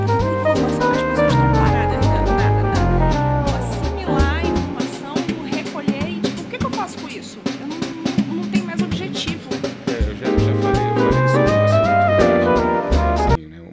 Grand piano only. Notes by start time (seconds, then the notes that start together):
0.56 D#3 A#3 C4 D4 G4
1.16 D#3 A#3 C4 D4 A#4
4.07 D#3 A#3 C4 D4 G4
4.42 F3 G#3 C4 D#4 G#4
10.24 G#3 A#3 C4 D#4 G4
10.96 G#3 A#3 C4 D#4 G4
11.33 G#3 A#3 C4 D#4 G4
12.18 F3 A#3 B3 D4 G4